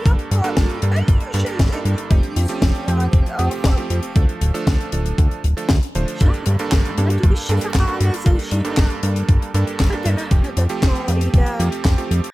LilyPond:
<<
  \new Staff \with { instrumentName = "Electric grand piano" } { \time 4/4 \key g \minor \tempo 4 = 117 <g, g bes d' a'>8. <g, g bes d' a'>8. <g, g bes d' a'>4 <g, g bes d' a'>8. <g, g bes d' a'>8. | <f a c' g'>8. <f a c' g'>8. <f a c' g'>4 <f a c' g'>8. <f a c' g'>8. | <f a d' a'>8. <f a d' a'>8. <f a d' a'>4 r16 <f a d' a'>16 r8 <f a d' c''>8 | <g, g bes d' a'>8. <g, g bes d' a'>8. <g, g bes d' a'>4 <g, g bes d' a'>8. <g, g bes d' a'>8. |
<g, g bes d' a'>8. <g, g bes d' a'>8. <g, g bes d' a'>4 <g, g bes d' a'>8. <g, g bes d' a'>8. | <f a c' g'>8. <f a c' g'>8. <f a c' g'>4 <f a c' g'>8. <f a c' g'>8. | }
  \new Staff \with { instrumentName = "Analog synth bass" } { \clef bass \time 4/4 \key g \minor g,,8 g,8 g,,8 g,8 g,,8 g,8 g,,8 g,8 | f,,8 f,8 f,,8 f,8 f,,8 f,8 f,,8 f,8 | d,8 d,,8 d,8 d,,8 d,8 d,,8 d,8 d,,8 | g,,8 g,8 g,,8 g,8 g,,8 g,8 g,,8 g,8 |
g,,8 g,8 g,,8 g,8 g,,8 g,8 g,,8 g,8 | f,,8 f,8 f,,8 f,8 f,,8 f,8 f,,8 f,8 | }
  \new DrumStaff \with { instrumentName = "Drums" } \drummode { \time 4/4 <hh bd>16 hh16 hh16 hh16 <hh bd sn>16 hh16 hh16 hh16 <hh bd>16 hh16 hh16 hh16 <hh bd sn>16 hh16 hh16 hh16 | <hh bd>16 hh16 hh16 hh16 <hh bd sn>16 hh16 hh16 hh16 <hh bd>16 hh16 hh16 hh16 <hh bd sn>16 hh16 hh16 hh16 | <hh bd>16 hh16 hh16 hh16 <hh bd sn>16 hh16 hh16 hh16 <hh bd>16 hh16 hh16 hh16 <hh bd sn>16 hh16 hh16 hh16 | <hh bd>16 hh16 hh16 hh16 <hc hh bd sn>16 hh16 hh16 hh16 <hh bd>16 hh16 hh16 hh16 <hc hh bd sn>16 hh16 hh16 hh16 |
<hh bd>16 hh16 hh16 hh16 <hc hh bd sn>16 hh16 hh16 hh16 <hh bd>16 hh16 hh16 hh16 <hc hh bd sn>16 hh16 hh16 hh16 | <hh bd>16 hh16 hh16 hh16 <hc hh bd sn>16 hh16 hh16 hh16 <hh bd>16 hh16 hh16 hh16 <hc hh bd sn>16 hh16 hh16 hh16 | }
>>